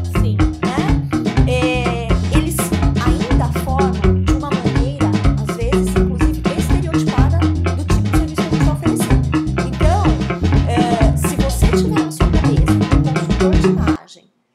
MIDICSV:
0, 0, Header, 1, 5, 480
1, 0, Start_track
1, 0, Tempo, 481541
1, 1373, Time_signature, 4, 2, 24, 8
1, 13911, End_track
2, 0, Start_track
2, 0, Title_t, "Clean electric guitar"
2, 0, Program_c, 0, 27
2, 152, Note_on_c, 0, 53, 68
2, 346, Note_off_c, 0, 53, 0
2, 394, Note_on_c, 0, 51, 76
2, 588, Note_off_c, 0, 51, 0
2, 629, Note_on_c, 0, 53, 72
2, 825, Note_off_c, 0, 53, 0
2, 880, Note_on_c, 0, 49, 69
2, 1073, Note_off_c, 0, 49, 0
2, 1123, Note_on_c, 0, 51, 65
2, 1315, Note_off_c, 0, 51, 0
2, 1366, Note_on_c, 0, 48, 74
2, 1557, Note_off_c, 0, 48, 0
2, 1615, Note_on_c, 0, 51, 65
2, 1803, Note_off_c, 0, 51, 0
2, 1853, Note_on_c, 0, 53, 72
2, 2043, Note_off_c, 0, 53, 0
2, 2099, Note_on_c, 0, 53, 65
2, 2286, Note_off_c, 0, 53, 0
2, 2344, Note_on_c, 0, 51, 77
2, 2530, Note_off_c, 0, 51, 0
2, 2581, Note_on_c, 0, 53, 70
2, 2768, Note_off_c, 0, 53, 0
2, 2815, Note_on_c, 0, 49, 70
2, 3005, Note_off_c, 0, 49, 0
2, 3051, Note_on_c, 0, 51, 63
2, 3243, Note_off_c, 0, 51, 0
2, 3296, Note_on_c, 0, 49, 83
2, 3486, Note_off_c, 0, 49, 0
2, 3545, Note_on_c, 0, 53, 66
2, 3732, Note_off_c, 0, 53, 0
2, 3779, Note_on_c, 0, 54, 70
2, 3969, Note_off_c, 0, 54, 0
2, 4026, Note_on_c, 0, 54, 68
2, 4213, Note_off_c, 0, 54, 0
2, 4268, Note_on_c, 0, 51, 77
2, 4454, Note_off_c, 0, 51, 0
2, 4501, Note_on_c, 0, 53, 63
2, 4690, Note_off_c, 0, 53, 0
2, 4740, Note_on_c, 0, 49, 68
2, 4930, Note_off_c, 0, 49, 0
2, 4990, Note_on_c, 0, 51, 68
2, 5177, Note_off_c, 0, 51, 0
2, 5232, Note_on_c, 0, 49, 79
2, 5418, Note_off_c, 0, 49, 0
2, 5472, Note_on_c, 0, 53, 67
2, 5658, Note_off_c, 0, 53, 0
2, 5707, Note_on_c, 0, 54, 73
2, 5895, Note_off_c, 0, 54, 0
2, 5941, Note_on_c, 0, 54, 73
2, 6132, Note_off_c, 0, 54, 0
2, 6188, Note_on_c, 0, 51, 76
2, 6376, Note_off_c, 0, 51, 0
2, 6436, Note_on_c, 0, 53, 66
2, 6621, Note_off_c, 0, 53, 0
2, 6683, Note_on_c, 0, 49, 67
2, 6865, Note_off_c, 0, 49, 0
2, 6915, Note_on_c, 0, 51, 69
2, 7100, Note_off_c, 0, 51, 0
2, 7155, Note_on_c, 0, 48, 74
2, 7340, Note_off_c, 0, 48, 0
2, 7394, Note_on_c, 0, 51, 65
2, 7579, Note_off_c, 0, 51, 0
2, 7637, Note_on_c, 0, 53, 76
2, 7821, Note_off_c, 0, 53, 0
2, 7874, Note_on_c, 0, 53, 75
2, 8059, Note_off_c, 0, 53, 0
2, 8109, Note_on_c, 0, 51, 83
2, 8296, Note_off_c, 0, 51, 0
2, 8354, Note_on_c, 0, 53, 70
2, 8539, Note_off_c, 0, 53, 0
2, 8578, Note_on_c, 0, 49, 74
2, 8769, Note_off_c, 0, 49, 0
2, 8828, Note_on_c, 0, 51, 66
2, 9015, Note_off_c, 0, 51, 0
2, 9074, Note_on_c, 0, 48, 85
2, 9258, Note_off_c, 0, 48, 0
2, 9307, Note_on_c, 0, 51, 75
2, 9494, Note_off_c, 0, 51, 0
2, 9550, Note_on_c, 0, 53, 76
2, 9735, Note_off_c, 0, 53, 0
2, 9775, Note_on_c, 0, 53, 68
2, 9966, Note_off_c, 0, 53, 0
2, 10017, Note_on_c, 0, 51, 83
2, 10207, Note_off_c, 0, 51, 0
2, 10266, Note_on_c, 0, 53, 67
2, 10452, Note_off_c, 0, 53, 0
2, 10490, Note_on_c, 0, 49, 75
2, 10682, Note_off_c, 0, 49, 0
2, 10733, Note_on_c, 0, 51, 68
2, 10923, Note_off_c, 0, 51, 0
2, 10970, Note_on_c, 0, 49, 88
2, 11161, Note_off_c, 0, 49, 0
2, 11208, Note_on_c, 0, 53, 69
2, 11399, Note_off_c, 0, 53, 0
2, 11692, Note_on_c, 0, 54, 75
2, 11881, Note_off_c, 0, 54, 0
2, 11928, Note_on_c, 0, 51, 90
2, 12118, Note_off_c, 0, 51, 0
2, 12166, Note_on_c, 0, 53, 72
2, 12356, Note_off_c, 0, 53, 0
2, 12400, Note_on_c, 0, 49, 80
2, 12591, Note_off_c, 0, 49, 0
2, 12638, Note_on_c, 0, 51, 72
2, 12830, Note_off_c, 0, 51, 0
2, 12875, Note_on_c, 0, 49, 89
2, 13067, Note_off_c, 0, 49, 0
2, 13117, Note_on_c, 0, 53, 74
2, 13308, Note_off_c, 0, 53, 0
2, 13362, Note_on_c, 0, 54, 77
2, 13551, Note_off_c, 0, 54, 0
2, 13597, Note_on_c, 0, 54, 75
2, 13787, Note_off_c, 0, 54, 0
2, 13830, Note_on_c, 0, 51, 86
2, 13911, Note_off_c, 0, 51, 0
2, 13911, End_track
3, 0, Start_track
3, 0, Title_t, "Fingered electric bass"
3, 0, Program_c, 1, 33
3, 0, Note_on_c, 1, 41, 72
3, 132, Note_off_c, 1, 41, 0
3, 166, Note_on_c, 1, 44, 76
3, 410, Note_off_c, 1, 44, 0
3, 410, Note_on_c, 1, 39, 76
3, 629, Note_off_c, 1, 39, 0
3, 768, Note_on_c, 1, 51, 75
3, 991, Note_off_c, 1, 51, 0
3, 1123, Note_on_c, 1, 46, 80
3, 1347, Note_off_c, 1, 46, 0
3, 1374, Note_on_c, 1, 39, 83
3, 1593, Note_off_c, 1, 39, 0
3, 1733, Note_on_c, 1, 36, 77
3, 2062, Note_off_c, 1, 36, 0
3, 2095, Note_on_c, 1, 41, 71
3, 2315, Note_off_c, 1, 41, 0
3, 2329, Note_on_c, 1, 36, 84
3, 2553, Note_off_c, 1, 36, 0
3, 2699, Note_on_c, 1, 41, 72
3, 3026, Note_off_c, 1, 41, 0
3, 3058, Note_on_c, 1, 53, 75
3, 3173, Note_off_c, 1, 53, 0
3, 3304, Note_on_c, 1, 39, 88
3, 3636, Note_off_c, 1, 39, 0
3, 3667, Note_on_c, 1, 39, 80
3, 3992, Note_off_c, 1, 39, 0
3, 4028, Note_on_c, 1, 42, 71
3, 4265, Note_off_c, 1, 42, 0
3, 4265, Note_on_c, 1, 37, 82
3, 4484, Note_off_c, 1, 37, 0
3, 4633, Note_on_c, 1, 48, 74
3, 4851, Note_off_c, 1, 48, 0
3, 4983, Note_on_c, 1, 44, 73
3, 5203, Note_off_c, 1, 44, 0
3, 5230, Note_on_c, 1, 37, 82
3, 5448, Note_off_c, 1, 37, 0
3, 5593, Note_on_c, 1, 34, 79
3, 5917, Note_off_c, 1, 34, 0
3, 5952, Note_on_c, 1, 39, 75
3, 6169, Note_off_c, 1, 39, 0
3, 6191, Note_on_c, 1, 34, 80
3, 6409, Note_off_c, 1, 34, 0
3, 6552, Note_on_c, 1, 39, 76
3, 6877, Note_off_c, 1, 39, 0
3, 6912, Note_on_c, 1, 51, 75
3, 7024, Note_off_c, 1, 51, 0
3, 7158, Note_on_c, 1, 41, 91
3, 7486, Note_off_c, 1, 41, 0
3, 7528, Note_on_c, 1, 41, 75
3, 7845, Note_off_c, 1, 41, 0
3, 7882, Note_on_c, 1, 44, 78
3, 8118, Note_off_c, 1, 44, 0
3, 8118, Note_on_c, 1, 39, 87
3, 8332, Note_off_c, 1, 39, 0
3, 8481, Note_on_c, 1, 51, 77
3, 8696, Note_off_c, 1, 51, 0
3, 8825, Note_on_c, 1, 46, 87
3, 9045, Note_off_c, 1, 46, 0
3, 9079, Note_on_c, 1, 39, 87
3, 9292, Note_off_c, 1, 39, 0
3, 9430, Note_on_c, 1, 36, 81
3, 9754, Note_off_c, 1, 36, 0
3, 9793, Note_on_c, 1, 41, 82
3, 10008, Note_off_c, 1, 41, 0
3, 10035, Note_on_c, 1, 36, 82
3, 10249, Note_off_c, 1, 36, 0
3, 10381, Note_on_c, 1, 41, 83
3, 10707, Note_off_c, 1, 41, 0
3, 10734, Note_on_c, 1, 53, 86
3, 10850, Note_off_c, 1, 53, 0
3, 10986, Note_on_c, 1, 39, 94
3, 11201, Note_off_c, 1, 39, 0
3, 11337, Note_on_c, 1, 34, 84
3, 11558, Note_off_c, 1, 34, 0
3, 11579, Note_on_c, 1, 39, 81
3, 11798, Note_off_c, 1, 39, 0
3, 11827, Note_on_c, 1, 51, 91
3, 12042, Note_off_c, 1, 51, 0
3, 12171, Note_on_c, 1, 39, 95
3, 12390, Note_off_c, 1, 39, 0
3, 12408, Note_on_c, 1, 51, 90
3, 12628, Note_off_c, 1, 51, 0
3, 12642, Note_on_c, 1, 44, 85
3, 12759, Note_off_c, 1, 44, 0
3, 12883, Note_on_c, 1, 51, 100
3, 13217, Note_off_c, 1, 51, 0
3, 13255, Note_on_c, 1, 34, 93
3, 13359, Note_off_c, 1, 34, 0
3, 13488, Note_on_c, 1, 51, 80
3, 13707, Note_off_c, 1, 51, 0
3, 13734, Note_on_c, 1, 39, 86
3, 13837, Note_off_c, 1, 39, 0
3, 13911, End_track
4, 0, Start_track
4, 0, Title_t, "Muted fingered electric bass strokes"
4, 1019, Note_on_c, 9, 29, 29
4, 1118, Note_off_c, 9, 29, 0
4, 3190, Note_on_c, 9, 29, 28
4, 3290, Note_off_c, 9, 29, 0
4, 4872, Note_on_c, 9, 29, 30
4, 4971, Note_off_c, 9, 29, 0
4, 7041, Note_on_c, 9, 29, 32
4, 7141, Note_off_c, 9, 29, 0
4, 8710, Note_on_c, 9, 29, 29
4, 8810, Note_off_c, 9, 29, 0
4, 10865, Note_on_c, 9, 29, 33
4, 10965, Note_off_c, 9, 29, 0
4, 13911, End_track
5, 0, Start_track
5, 0, Title_t, "Drums"
5, 44, Note_on_c, 9, 42, 33
5, 143, Note_off_c, 9, 42, 0
5, 156, Note_on_c, 9, 42, 43
5, 161, Note_on_c, 9, 36, 57
5, 256, Note_off_c, 9, 42, 0
5, 261, Note_off_c, 9, 36, 0
5, 403, Note_on_c, 9, 42, 65
5, 404, Note_on_c, 9, 36, 65
5, 502, Note_off_c, 9, 42, 0
5, 504, Note_off_c, 9, 36, 0
5, 530, Note_on_c, 9, 42, 29
5, 629, Note_off_c, 9, 42, 0
5, 645, Note_on_c, 9, 42, 49
5, 654, Note_on_c, 9, 38, 57
5, 745, Note_off_c, 9, 42, 0
5, 754, Note_off_c, 9, 38, 0
5, 766, Note_on_c, 9, 42, 35
5, 775, Note_on_c, 9, 38, 66
5, 866, Note_off_c, 9, 42, 0
5, 875, Note_off_c, 9, 38, 0
5, 882, Note_on_c, 9, 42, 56
5, 886, Note_on_c, 9, 36, 58
5, 982, Note_off_c, 9, 42, 0
5, 985, Note_off_c, 9, 36, 0
5, 1127, Note_on_c, 9, 42, 53
5, 1227, Note_off_c, 9, 42, 0
5, 1245, Note_on_c, 9, 42, 33
5, 1254, Note_on_c, 9, 38, 70
5, 1345, Note_off_c, 9, 42, 0
5, 1354, Note_off_c, 9, 38, 0
5, 1363, Note_on_c, 9, 42, 67
5, 1369, Note_on_c, 9, 36, 86
5, 1372, Note_on_c, 9, 38, 26
5, 1463, Note_off_c, 9, 42, 0
5, 1469, Note_off_c, 9, 36, 0
5, 1472, Note_off_c, 9, 38, 0
5, 1497, Note_on_c, 9, 42, 29
5, 1597, Note_off_c, 9, 42, 0
5, 1614, Note_on_c, 9, 42, 41
5, 1714, Note_off_c, 9, 42, 0
5, 1733, Note_on_c, 9, 42, 27
5, 1832, Note_off_c, 9, 42, 0
5, 1840, Note_on_c, 9, 42, 62
5, 1940, Note_off_c, 9, 42, 0
5, 2086, Note_on_c, 9, 46, 57
5, 2090, Note_on_c, 9, 36, 60
5, 2185, Note_off_c, 9, 46, 0
5, 2190, Note_off_c, 9, 36, 0
5, 2220, Note_on_c, 9, 38, 27
5, 2320, Note_off_c, 9, 38, 0
5, 2324, Note_on_c, 9, 42, 64
5, 2331, Note_on_c, 9, 36, 60
5, 2424, Note_off_c, 9, 42, 0
5, 2430, Note_off_c, 9, 36, 0
5, 2457, Note_on_c, 9, 42, 27
5, 2556, Note_off_c, 9, 42, 0
5, 2574, Note_on_c, 9, 42, 47
5, 2583, Note_on_c, 9, 38, 59
5, 2673, Note_off_c, 9, 42, 0
5, 2682, Note_off_c, 9, 38, 0
5, 2711, Note_on_c, 9, 38, 70
5, 2811, Note_off_c, 9, 38, 0
5, 2818, Note_on_c, 9, 36, 59
5, 2818, Note_on_c, 9, 42, 54
5, 2917, Note_off_c, 9, 42, 0
5, 2918, Note_off_c, 9, 36, 0
5, 2940, Note_on_c, 9, 42, 26
5, 2949, Note_on_c, 9, 38, 61
5, 3040, Note_off_c, 9, 42, 0
5, 3049, Note_off_c, 9, 38, 0
5, 3060, Note_on_c, 9, 36, 63
5, 3060, Note_on_c, 9, 46, 57
5, 3160, Note_off_c, 9, 36, 0
5, 3160, Note_off_c, 9, 46, 0
5, 3180, Note_on_c, 9, 42, 28
5, 3189, Note_on_c, 9, 38, 65
5, 3279, Note_off_c, 9, 42, 0
5, 3288, Note_off_c, 9, 38, 0
5, 3298, Note_on_c, 9, 42, 56
5, 3301, Note_on_c, 9, 36, 74
5, 3398, Note_off_c, 9, 42, 0
5, 3401, Note_off_c, 9, 36, 0
5, 3426, Note_on_c, 9, 42, 30
5, 3526, Note_off_c, 9, 42, 0
5, 3552, Note_on_c, 9, 42, 38
5, 3561, Note_on_c, 9, 38, 23
5, 3652, Note_off_c, 9, 42, 0
5, 3661, Note_off_c, 9, 38, 0
5, 3676, Note_on_c, 9, 42, 23
5, 3775, Note_off_c, 9, 42, 0
5, 3792, Note_on_c, 9, 42, 65
5, 3891, Note_off_c, 9, 42, 0
5, 3916, Note_on_c, 9, 42, 30
5, 3925, Note_on_c, 9, 38, 25
5, 4016, Note_off_c, 9, 42, 0
5, 4025, Note_off_c, 9, 38, 0
5, 4025, Note_on_c, 9, 36, 67
5, 4026, Note_on_c, 9, 42, 44
5, 4125, Note_off_c, 9, 36, 0
5, 4125, Note_off_c, 9, 42, 0
5, 4261, Note_on_c, 9, 42, 66
5, 4266, Note_on_c, 9, 36, 62
5, 4360, Note_off_c, 9, 42, 0
5, 4365, Note_off_c, 9, 36, 0
5, 4387, Note_on_c, 9, 42, 31
5, 4487, Note_off_c, 9, 42, 0
5, 4502, Note_on_c, 9, 42, 50
5, 4511, Note_on_c, 9, 38, 68
5, 4602, Note_off_c, 9, 42, 0
5, 4611, Note_off_c, 9, 38, 0
5, 4628, Note_on_c, 9, 42, 30
5, 4637, Note_on_c, 9, 38, 72
5, 4728, Note_off_c, 9, 42, 0
5, 4737, Note_off_c, 9, 38, 0
5, 4744, Note_on_c, 9, 42, 65
5, 4746, Note_on_c, 9, 36, 60
5, 4843, Note_off_c, 9, 42, 0
5, 4846, Note_off_c, 9, 36, 0
5, 4990, Note_on_c, 9, 42, 50
5, 5090, Note_off_c, 9, 42, 0
5, 5110, Note_on_c, 9, 42, 33
5, 5119, Note_on_c, 9, 38, 69
5, 5210, Note_off_c, 9, 42, 0
5, 5219, Note_off_c, 9, 38, 0
5, 5222, Note_on_c, 9, 42, 69
5, 5228, Note_on_c, 9, 36, 77
5, 5321, Note_off_c, 9, 42, 0
5, 5328, Note_off_c, 9, 36, 0
5, 5357, Note_on_c, 9, 42, 32
5, 5457, Note_off_c, 9, 42, 0
5, 5468, Note_on_c, 9, 42, 47
5, 5568, Note_off_c, 9, 42, 0
5, 5586, Note_on_c, 9, 42, 28
5, 5686, Note_off_c, 9, 42, 0
5, 5706, Note_on_c, 9, 42, 64
5, 5806, Note_off_c, 9, 42, 0
5, 5842, Note_on_c, 9, 38, 28
5, 5941, Note_off_c, 9, 38, 0
5, 5944, Note_on_c, 9, 42, 46
5, 5950, Note_on_c, 9, 36, 64
5, 6043, Note_off_c, 9, 42, 0
5, 6050, Note_off_c, 9, 36, 0
5, 6190, Note_on_c, 9, 42, 61
5, 6192, Note_on_c, 9, 36, 57
5, 6290, Note_off_c, 9, 42, 0
5, 6292, Note_off_c, 9, 36, 0
5, 6315, Note_on_c, 9, 42, 31
5, 6415, Note_off_c, 9, 42, 0
5, 6425, Note_on_c, 9, 42, 47
5, 6434, Note_on_c, 9, 38, 66
5, 6524, Note_off_c, 9, 42, 0
5, 6533, Note_off_c, 9, 38, 0
5, 6557, Note_on_c, 9, 38, 68
5, 6657, Note_off_c, 9, 38, 0
5, 6674, Note_on_c, 9, 36, 64
5, 6676, Note_on_c, 9, 42, 58
5, 6685, Note_on_c, 9, 38, 25
5, 6774, Note_off_c, 9, 36, 0
5, 6775, Note_off_c, 9, 42, 0
5, 6784, Note_off_c, 9, 38, 0
5, 6801, Note_on_c, 9, 42, 30
5, 6900, Note_off_c, 9, 42, 0
5, 6919, Note_on_c, 9, 42, 51
5, 7019, Note_off_c, 9, 42, 0
5, 7040, Note_on_c, 9, 42, 33
5, 7049, Note_on_c, 9, 38, 64
5, 7140, Note_off_c, 9, 42, 0
5, 7149, Note_off_c, 9, 38, 0
5, 7157, Note_on_c, 9, 36, 78
5, 7158, Note_on_c, 9, 42, 57
5, 7167, Note_on_c, 9, 38, 26
5, 7257, Note_off_c, 9, 36, 0
5, 7258, Note_off_c, 9, 42, 0
5, 7266, Note_off_c, 9, 38, 0
5, 7276, Note_on_c, 9, 42, 27
5, 7375, Note_off_c, 9, 42, 0
5, 7399, Note_on_c, 9, 42, 46
5, 7408, Note_on_c, 9, 38, 24
5, 7498, Note_off_c, 9, 42, 0
5, 7507, Note_off_c, 9, 38, 0
5, 7528, Note_on_c, 9, 42, 24
5, 7628, Note_off_c, 9, 42, 0
5, 7647, Note_on_c, 9, 42, 59
5, 7746, Note_off_c, 9, 42, 0
5, 7768, Note_on_c, 9, 42, 32
5, 7868, Note_off_c, 9, 42, 0
5, 7880, Note_on_c, 9, 36, 60
5, 7887, Note_on_c, 9, 42, 45
5, 7980, Note_off_c, 9, 36, 0
5, 7987, Note_off_c, 9, 42, 0
5, 8018, Note_on_c, 9, 38, 28
5, 8118, Note_off_c, 9, 38, 0
5, 8120, Note_on_c, 9, 36, 65
5, 8125, Note_on_c, 9, 42, 71
5, 8219, Note_off_c, 9, 36, 0
5, 8225, Note_off_c, 9, 42, 0
5, 8251, Note_on_c, 9, 42, 30
5, 8351, Note_off_c, 9, 42, 0
5, 8358, Note_on_c, 9, 42, 53
5, 8367, Note_on_c, 9, 38, 70
5, 8458, Note_off_c, 9, 42, 0
5, 8467, Note_off_c, 9, 38, 0
5, 8490, Note_on_c, 9, 42, 34
5, 8499, Note_on_c, 9, 38, 68
5, 8589, Note_off_c, 9, 42, 0
5, 8598, Note_off_c, 9, 38, 0
5, 8600, Note_on_c, 9, 36, 63
5, 8606, Note_on_c, 9, 42, 64
5, 8615, Note_on_c, 9, 38, 24
5, 8700, Note_off_c, 9, 36, 0
5, 8705, Note_off_c, 9, 42, 0
5, 8714, Note_off_c, 9, 38, 0
5, 8843, Note_on_c, 9, 42, 53
5, 8943, Note_off_c, 9, 42, 0
5, 8963, Note_on_c, 9, 42, 34
5, 8972, Note_on_c, 9, 38, 67
5, 9063, Note_off_c, 9, 42, 0
5, 9071, Note_off_c, 9, 38, 0
5, 9077, Note_on_c, 9, 36, 88
5, 9079, Note_on_c, 9, 42, 63
5, 9177, Note_off_c, 9, 36, 0
5, 9179, Note_off_c, 9, 42, 0
5, 9203, Note_on_c, 9, 42, 33
5, 9303, Note_off_c, 9, 42, 0
5, 9319, Note_on_c, 9, 42, 43
5, 9419, Note_off_c, 9, 42, 0
5, 9439, Note_on_c, 9, 42, 31
5, 9539, Note_off_c, 9, 42, 0
5, 9558, Note_on_c, 9, 42, 66
5, 9658, Note_off_c, 9, 42, 0
5, 9690, Note_on_c, 9, 38, 27
5, 9790, Note_off_c, 9, 38, 0
5, 9793, Note_on_c, 9, 36, 68
5, 9799, Note_on_c, 9, 46, 61
5, 9893, Note_off_c, 9, 36, 0
5, 9898, Note_off_c, 9, 46, 0
5, 10029, Note_on_c, 9, 36, 63
5, 10038, Note_on_c, 9, 38, 46
5, 10129, Note_off_c, 9, 36, 0
5, 10138, Note_off_c, 9, 38, 0
5, 10165, Note_on_c, 9, 38, 41
5, 10264, Note_off_c, 9, 38, 0
5, 10401, Note_on_c, 9, 38, 52
5, 10500, Note_off_c, 9, 38, 0
5, 10506, Note_on_c, 9, 36, 64
5, 10518, Note_on_c, 9, 38, 60
5, 10605, Note_off_c, 9, 36, 0
5, 10617, Note_off_c, 9, 38, 0
5, 10760, Note_on_c, 9, 38, 75
5, 10859, Note_off_c, 9, 38, 0
5, 10883, Note_on_c, 9, 38, 71
5, 10982, Note_off_c, 9, 38, 0
5, 10985, Note_on_c, 9, 36, 94
5, 10987, Note_on_c, 9, 42, 63
5, 11084, Note_off_c, 9, 36, 0
5, 11087, Note_off_c, 9, 42, 0
5, 11224, Note_on_c, 9, 42, 44
5, 11233, Note_on_c, 9, 38, 26
5, 11323, Note_off_c, 9, 42, 0
5, 11332, Note_off_c, 9, 38, 0
5, 11351, Note_on_c, 9, 38, 61
5, 11450, Note_off_c, 9, 38, 0
5, 11457, Note_on_c, 9, 42, 72
5, 11556, Note_off_c, 9, 42, 0
5, 11581, Note_on_c, 9, 36, 74
5, 11589, Note_on_c, 9, 38, 71
5, 11681, Note_off_c, 9, 36, 0
5, 11689, Note_off_c, 9, 38, 0
5, 11697, Note_on_c, 9, 42, 49
5, 11797, Note_off_c, 9, 42, 0
5, 11938, Note_on_c, 9, 42, 75
5, 12038, Note_off_c, 9, 42, 0
5, 12167, Note_on_c, 9, 42, 48
5, 12171, Note_on_c, 9, 36, 70
5, 12176, Note_on_c, 9, 38, 28
5, 12267, Note_off_c, 9, 42, 0
5, 12271, Note_off_c, 9, 36, 0
5, 12276, Note_off_c, 9, 38, 0
5, 12294, Note_on_c, 9, 36, 67
5, 12300, Note_on_c, 9, 38, 72
5, 12394, Note_off_c, 9, 36, 0
5, 12399, Note_off_c, 9, 38, 0
5, 12407, Note_on_c, 9, 42, 66
5, 12506, Note_off_c, 9, 42, 0
5, 12523, Note_on_c, 9, 42, 33
5, 12531, Note_on_c, 9, 36, 67
5, 12622, Note_off_c, 9, 42, 0
5, 12631, Note_off_c, 9, 36, 0
5, 12638, Note_on_c, 9, 42, 55
5, 12647, Note_on_c, 9, 38, 28
5, 12738, Note_off_c, 9, 42, 0
5, 12747, Note_off_c, 9, 38, 0
5, 12769, Note_on_c, 9, 38, 75
5, 12868, Note_off_c, 9, 38, 0
5, 12869, Note_on_c, 9, 42, 69
5, 12881, Note_on_c, 9, 36, 88
5, 12969, Note_off_c, 9, 42, 0
5, 12981, Note_off_c, 9, 36, 0
5, 13000, Note_on_c, 9, 42, 32
5, 13009, Note_on_c, 9, 38, 27
5, 13100, Note_off_c, 9, 42, 0
5, 13109, Note_off_c, 9, 38, 0
5, 13116, Note_on_c, 9, 42, 52
5, 13125, Note_on_c, 9, 38, 26
5, 13216, Note_off_c, 9, 42, 0
5, 13225, Note_off_c, 9, 38, 0
5, 13253, Note_on_c, 9, 38, 62
5, 13352, Note_off_c, 9, 38, 0
5, 13355, Note_on_c, 9, 42, 78
5, 13455, Note_off_c, 9, 42, 0
5, 13486, Note_on_c, 9, 36, 73
5, 13493, Note_on_c, 9, 38, 65
5, 13585, Note_off_c, 9, 36, 0
5, 13592, Note_off_c, 9, 38, 0
5, 13593, Note_on_c, 9, 42, 54
5, 13693, Note_off_c, 9, 42, 0
5, 13836, Note_on_c, 9, 42, 67
5, 13911, Note_off_c, 9, 42, 0
5, 13911, End_track
0, 0, End_of_file